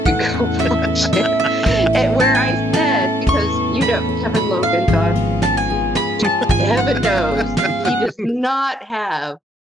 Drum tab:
RD |x-x-x-|xxx-x-|x-x-x-|xxx-x-|
SD |--o-o-|--o-o-|--o-o-|--o-o-|
BD |o-----|o-----|o-----|o-----|

RD |x-x-x-|
SD |--o-o-|
BD |o-----|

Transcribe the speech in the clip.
could go watch it. and where I said because you know Kevin Logan, God, heaven knows he does not have.